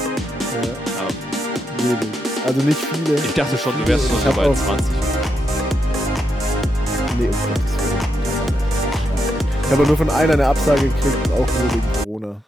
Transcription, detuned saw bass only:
0, 0, Header, 1, 2, 480
1, 0, Start_track
1, 0, Key_signature, -3, "minor"
1, 0, Tempo, 461538
1, 179, Time_signature, 4, 2, 24, 8
1, 12530, End_track
2, 0, Start_track
2, 0, Title_t, "Detuned saw bass"
2, 0, Program_c, 0, 39
2, 4019, Note_on_c, 0, 36, 97
2, 4235, Note_off_c, 0, 36, 0
2, 4259, Note_on_c, 0, 36, 97
2, 4355, Note_off_c, 0, 36, 0
2, 4379, Note_on_c, 0, 36, 97
2, 4595, Note_off_c, 0, 36, 0
2, 4618, Note_on_c, 0, 36, 100
2, 4715, Note_off_c, 0, 36, 0
2, 4739, Note_on_c, 0, 36, 94
2, 4955, Note_off_c, 0, 36, 0
2, 4980, Note_on_c, 0, 36, 102
2, 5195, Note_off_c, 0, 36, 0
2, 5219, Note_on_c, 0, 36, 104
2, 5315, Note_off_c, 0, 36, 0
2, 5340, Note_on_c, 0, 36, 98
2, 5436, Note_off_c, 0, 36, 0
2, 5459, Note_on_c, 0, 36, 96
2, 5675, Note_off_c, 0, 36, 0
2, 5700, Note_on_c, 0, 36, 99
2, 5915, Note_off_c, 0, 36, 0
2, 5939, Note_on_c, 0, 32, 96
2, 6155, Note_off_c, 0, 32, 0
2, 6179, Note_on_c, 0, 32, 96
2, 6275, Note_off_c, 0, 32, 0
2, 6300, Note_on_c, 0, 32, 100
2, 6515, Note_off_c, 0, 32, 0
2, 6540, Note_on_c, 0, 32, 102
2, 6635, Note_off_c, 0, 32, 0
2, 6659, Note_on_c, 0, 32, 99
2, 6875, Note_off_c, 0, 32, 0
2, 6899, Note_on_c, 0, 32, 101
2, 7115, Note_off_c, 0, 32, 0
2, 7139, Note_on_c, 0, 32, 107
2, 7235, Note_off_c, 0, 32, 0
2, 7259, Note_on_c, 0, 32, 98
2, 7355, Note_off_c, 0, 32, 0
2, 7379, Note_on_c, 0, 44, 95
2, 7595, Note_off_c, 0, 44, 0
2, 7619, Note_on_c, 0, 44, 102
2, 7835, Note_off_c, 0, 44, 0
2, 7859, Note_on_c, 0, 31, 94
2, 8075, Note_off_c, 0, 31, 0
2, 8098, Note_on_c, 0, 31, 93
2, 8195, Note_off_c, 0, 31, 0
2, 8218, Note_on_c, 0, 31, 101
2, 8435, Note_off_c, 0, 31, 0
2, 8458, Note_on_c, 0, 31, 100
2, 8555, Note_off_c, 0, 31, 0
2, 8578, Note_on_c, 0, 31, 98
2, 8795, Note_off_c, 0, 31, 0
2, 8818, Note_on_c, 0, 31, 101
2, 9035, Note_off_c, 0, 31, 0
2, 9058, Note_on_c, 0, 31, 108
2, 9155, Note_off_c, 0, 31, 0
2, 9179, Note_on_c, 0, 31, 98
2, 9275, Note_off_c, 0, 31, 0
2, 9299, Note_on_c, 0, 43, 98
2, 9515, Note_off_c, 0, 43, 0
2, 9538, Note_on_c, 0, 31, 97
2, 9755, Note_off_c, 0, 31, 0
2, 9779, Note_on_c, 0, 31, 96
2, 9995, Note_off_c, 0, 31, 0
2, 10018, Note_on_c, 0, 31, 95
2, 10115, Note_off_c, 0, 31, 0
2, 10139, Note_on_c, 0, 31, 99
2, 10355, Note_off_c, 0, 31, 0
2, 10379, Note_on_c, 0, 31, 94
2, 10475, Note_off_c, 0, 31, 0
2, 10498, Note_on_c, 0, 31, 95
2, 10715, Note_off_c, 0, 31, 0
2, 10739, Note_on_c, 0, 31, 101
2, 10955, Note_off_c, 0, 31, 0
2, 10978, Note_on_c, 0, 31, 100
2, 11075, Note_off_c, 0, 31, 0
2, 11098, Note_on_c, 0, 31, 97
2, 11195, Note_off_c, 0, 31, 0
2, 11219, Note_on_c, 0, 43, 93
2, 11435, Note_off_c, 0, 43, 0
2, 11458, Note_on_c, 0, 31, 96
2, 11675, Note_off_c, 0, 31, 0
2, 11699, Note_on_c, 0, 36, 95
2, 11915, Note_off_c, 0, 36, 0
2, 11938, Note_on_c, 0, 36, 95
2, 12035, Note_off_c, 0, 36, 0
2, 12058, Note_on_c, 0, 36, 100
2, 12275, Note_off_c, 0, 36, 0
2, 12298, Note_on_c, 0, 36, 97
2, 12395, Note_off_c, 0, 36, 0
2, 12418, Note_on_c, 0, 36, 94
2, 12530, Note_off_c, 0, 36, 0
2, 12530, End_track
0, 0, End_of_file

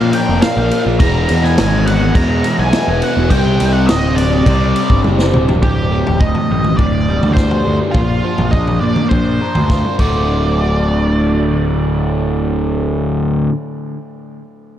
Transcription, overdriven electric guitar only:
0, 0, Header, 1, 2, 480
1, 0, Start_track
1, 0, Tempo, 576923
1, 838, Time_signature, 4, 2, 24, 8
1, 4680, Tempo, 583658
1, 12211, End_track
2, 0, Start_track
2, 0, Title_t, "Overdriven electric guitar"
2, 0, Program_c, 0, 29
2, 0, Note_on_c, 0, 46, 77
2, 0, Note_on_c, 0, 53, 92
2, 0, Note_on_c, 0, 58, 91
2, 0, Note_on_c, 0, 62, 94
2, 0, Note_on_c, 0, 65, 100
2, 0, Note_on_c, 0, 70, 94
2, 818, Note_off_c, 0, 46, 0
2, 821, Note_off_c, 0, 53, 0
2, 824, Note_off_c, 0, 58, 0
2, 827, Note_off_c, 0, 62, 0
2, 829, Note_on_c, 0, 40, 102
2, 830, Note_off_c, 0, 65, 0
2, 832, Note_off_c, 0, 70, 0
2, 835, Note_on_c, 0, 47, 96
2, 843, Note_on_c, 0, 52, 107
2, 848, Note_on_c, 0, 56, 105
2, 853, Note_on_c, 0, 59, 98
2, 855, Note_on_c, 0, 64, 107
2, 1775, Note_off_c, 0, 40, 0
2, 1777, Note_off_c, 0, 47, 0
2, 1784, Note_off_c, 0, 52, 0
2, 1785, Note_on_c, 0, 40, 88
2, 1787, Note_off_c, 0, 56, 0
2, 1787, Note_on_c, 0, 47, 89
2, 1789, Note_off_c, 0, 59, 0
2, 1791, Note_off_c, 0, 64, 0
2, 1796, Note_on_c, 0, 52, 84
2, 1803, Note_on_c, 0, 56, 89
2, 1806, Note_on_c, 0, 59, 96
2, 1811, Note_on_c, 0, 64, 107
2, 2735, Note_off_c, 0, 40, 0
2, 2736, Note_off_c, 0, 47, 0
2, 2741, Note_off_c, 0, 52, 0
2, 2744, Note_off_c, 0, 56, 0
2, 2746, Note_off_c, 0, 59, 0
2, 2748, Note_off_c, 0, 64, 0
2, 2752, Note_on_c, 0, 48, 98
2, 2757, Note_on_c, 0, 55, 97
2, 2764, Note_on_c, 0, 60, 108
2, 2767, Note_on_c, 0, 67, 107
2, 2776, Note_on_c, 0, 72, 103
2, 3699, Note_off_c, 0, 48, 0
2, 3702, Note_off_c, 0, 55, 0
2, 3706, Note_off_c, 0, 60, 0
2, 3707, Note_off_c, 0, 67, 0
2, 3708, Note_on_c, 0, 48, 85
2, 3712, Note_off_c, 0, 72, 0
2, 3717, Note_on_c, 0, 55, 80
2, 3722, Note_on_c, 0, 60, 89
2, 3729, Note_on_c, 0, 67, 86
2, 3736, Note_on_c, 0, 72, 98
2, 4660, Note_off_c, 0, 48, 0
2, 4665, Note_off_c, 0, 55, 0
2, 4668, Note_off_c, 0, 60, 0
2, 4671, Note_off_c, 0, 67, 0
2, 4675, Note_off_c, 0, 72, 0
2, 4687, Note_on_c, 0, 38, 76
2, 4923, Note_on_c, 0, 45, 68
2, 5150, Note_off_c, 0, 45, 0
2, 5160, Note_on_c, 0, 45, 68
2, 5392, Note_off_c, 0, 38, 0
2, 5402, Note_on_c, 0, 38, 68
2, 5618, Note_off_c, 0, 45, 0
2, 5628, Note_on_c, 0, 45, 69
2, 5880, Note_on_c, 0, 55, 69
2, 6116, Note_on_c, 0, 50, 68
2, 6345, Note_off_c, 0, 38, 0
2, 6355, Note_on_c, 0, 38, 72
2, 6589, Note_off_c, 0, 38, 0
2, 6589, Note_off_c, 0, 45, 0
2, 6592, Note_on_c, 0, 46, 78
2, 6594, Note_off_c, 0, 50, 0
2, 6595, Note_off_c, 0, 55, 0
2, 6835, Note_on_c, 0, 53, 74
2, 7075, Note_on_c, 0, 62, 78
2, 7318, Note_on_c, 0, 58, 71
2, 7552, Note_off_c, 0, 62, 0
2, 7562, Note_on_c, 0, 62, 69
2, 7792, Note_off_c, 0, 46, 0
2, 7796, Note_on_c, 0, 70, 67
2, 8034, Note_off_c, 0, 53, 0
2, 8041, Note_on_c, 0, 65, 64
2, 8260, Note_on_c, 0, 38, 80
2, 8271, Note_on_c, 0, 45, 77
2, 8275, Note_off_c, 0, 70, 0
2, 8276, Note_off_c, 0, 58, 0
2, 8277, Note_off_c, 0, 65, 0
2, 8278, Note_off_c, 0, 62, 0
2, 8279, Note_on_c, 0, 50, 88
2, 8289, Note_on_c, 0, 57, 86
2, 8293, Note_on_c, 0, 66, 96
2, 11163, Note_off_c, 0, 38, 0
2, 11174, Note_off_c, 0, 45, 0
2, 11182, Note_off_c, 0, 50, 0
2, 11192, Note_off_c, 0, 57, 0
2, 11196, Note_off_c, 0, 66, 0
2, 12211, End_track
0, 0, End_of_file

